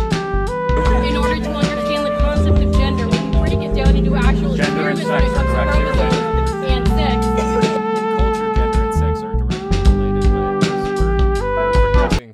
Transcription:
Already playing: E3 G3 B3 D4 G4 A4
0.11 G4, finger snap, muted fingered electric bass stroke, snare, closed hi-hat
0.33 G1
0.47 B4, closed hi-hat
0.69 A1, kick
0.84 B1 F3 A3 B3, kick, closed hi-hat
0.89 C4 A4
0.95 D4
1.09 snare
1.23 B4, snare, closed hi-hat
1.46 D5
1.62 finger snap, snare, closed hi-hat
1.84 snare
1.96 closed hi-hat
2.20 kick
2.34 E2 E3 G#3 C4, closed hi-hat
2.39 D4 G4
2.56 kick
2.73 C6, kick, closed hi-hat
2.97 snare
3.11 G#5, finger snap, muted fingered electric bass stroke, snare, closed hi-hat
3.33 D2 G4 E5, kick
3.47 A#4, closed hi-hat
3.71 G1 G#4
3.84 A1 E3 G3 A3, kick, closed hi-hat
3.89 C4 G4
4.22 kick, snare, closed hi-hat
4.62 G4, finger snap, snare, closed hi-hat
4.96 closed hi-hat
5.03 B4
5.19 kick
5.35 C2, closed hi-hat
5.40 C5
5.72 kick, closed hi-hat
5.94 A1, kick, snare
5.99 A4
6.10 finger snap, snare, closed hi-hat
6.33 C2
6.46 closed hi-hat
6.52 G4
6.69 A1, kick
6.84 B1 D#3 G3 A3, kick, closed hi-hat
6.89 B3 A4 F#5
7.09 snare
7.22 closed hi-hat
7.61 finger snap, snare, closed hi-hat
7.96 closed hi-hat
8.19 kick
8.35 closed hi-hat
8.56 kick
8.73 muted fingered electric bass stroke, kick, closed hi-hat
8.95 D#2
9.12 muted fingered electric bass stroke
9.33 B1
9.50 G4, snare
9.70 F#1, snare
9.83 G1 D3 G3 B3, kick, closed hi-hat
9.88 D4 G4
10.21 B3 D4 G4, kick, closed hi-hat
10.45 muted fingered electric bass stroke
10.61 finger snap, snare, closed hi-hat
10.83 muted fingered electric bass stroke, snare
10.96 A1, closed hi-hat
11.19 kick
11.35 G1, closed hi-hat
11.41 B4
11.57 A3 C4 E4
11.73 G1, kick, closed hi-hat
11.94 G3 B3 D4, kick, snare
12.07 F#1 G#4, closed hi-hat
12.12 A4, finger snap, snare

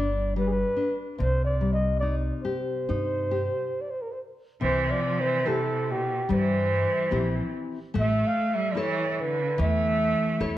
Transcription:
Already playing: G1 G3 D4 D5
0.36 G3 B4
0.46 G#4 B4
0.77 D4
1.18 C2 C3 C5
1.45 D5
1.61 G3
1.73 D#5
2.00 D#4 D5
2.43 G4 C5
2.89 G2 D#4
3.31 G4
3.81 D5
3.90 C5
4.02 A#4
4.12 C5
4.61 C2 C3 E3 C5
4.89 F3 D5
5.18 E3 C5
5.46 C3 E4 G4 A4 C5
5.90 B2 G4
6.29 G2 G3 C5
6.33 E3
7.11 A#1 C4 E4 G4
7.94 A1 A3
8.00 A3 E5
8.27 A3 F5
8.54 G3 E5
8.72 F3 E4 D5
8.77 E3 A4 C#5
9.11 E3 C#5
9.19 D3 B4
9.58 E2 E3 A3 E5
10.40 E2 E4 A4 C#5

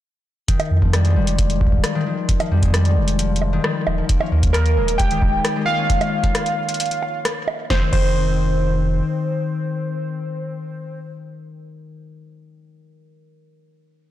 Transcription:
0.48 F1 D#3, kick, closed hi-hat
0.60 closed hi-hat, high bongo
0.71 F2
0.82 F3, kick
0.93 G3, cross-stick, closed hi-hat
1.05 G#3, closed hi-hat
1.16 F1 G3
1.27 closed hi-hat
1.39 kick, closed hi-hat
1.50 closed hi-hat
1.61 F3, kick
1.67 kick
1.72 kick
1.78 kick
1.84 cross-stick, closed hi-hat
1.95 D#3
2.06 D#3
2.29 F1, kick, closed hi-hat
2.40 F3, closed hi-hat, high bongo
2.51 F2 G3
2.63 G#3, kick, closed hi-hat
2.74 G3, cross-stick, closed hi-hat
2.85 closed hi-hat
2.96 F1
3.08 closed hi-hat
3.19 F3, closed hi-hat
3.36 closed hi-hat
3.42 high bongo
3.53 D#3
3.64 D#3, cross-stick
3.87 D#1, high bongo
3.98 F3
4.09 D#1 A#3, kick, closed hi-hat
4.21 C#4, high bongo
4.32 D#2 A#3
4.43 kick, closed hi-hat
4.53 A#4, cross-stick, closed hi-hat
4.66 closed hi-hat
4.77 D#1 G#3
4.88 closed hi-hat
4.98 G5, kick, closed hi-hat
5.11 D#3, closed hi-hat
5.22 D#3, kick
5.45 cross-stick, closed hi-hat
5.56 G#3
5.66 A#3 F5
5.78 C#4
5.90 kick, closed hi-hat
6.01 closed hi-hat, high bongo
6.24 kick, closed hi-hat
6.35 cross-stick, closed hi-hat
6.46 closed hi-hat
6.69 closed hi-hat
6.74 closed hi-hat
6.80 closed hi-hat
6.86 closed hi-hat
6.91 closed hi-hat
7.03 high bongo
7.25 cross-stick, closed hi-hat
7.48 high bongo
7.70 F1 D#3 C5, kick, snare
7.93 F1 D#3 C5, kick, crash

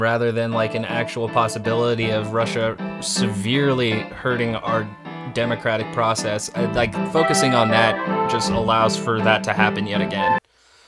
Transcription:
0.52 E3 A3 D4 E4 A4
0.88 E3 A3 D4 E4 A4
1.27 E3 A3 D4 E4 A4
1.64 E3 A3 D4 E4 A4
2.02 E3 G3 C4 E4 A4
2.40 E3 G3 C4 E4 A4
2.78 E3 G3 C4 E4 A4
3.15 E3 G3 C4 E4 A4
3.53 E3 D4 F4 C5
3.91 E3 D4 F4 C5
4.29 E3 D4 F4 C5
4.66 E3 D4 F4 C5
5.05 E3 B3 D4 G#4
5.42 E3 B3 D4 G#4
5.79 E3 B3 D4 G#4
6.17 E3 B3 D4 G#4
6.55 A1 E3 G3 C4 E4 A4
6.93 E3 G3 C4 E4 A4
7.16 G4 E5
7.29 E1 E3 G3 C4 E4 A4
7.68 E3 G3 C4 E4 G4 A4 D5
7.94 E4 C5
8.05 A1 E3 G3 C4 E4 A4
8.43 E3 G3 C4 E4 A4
8.79 E1 E3 G3 C4 E4 A4
9.18 E3 G3 C4 E4 A4
9.55 A1 E3 G3 C4 E4 A4
9.93 E3 G3 C4 E4 A4
10.18 C5 A5
10.31 E1 E3 G3 C4 E4 A4

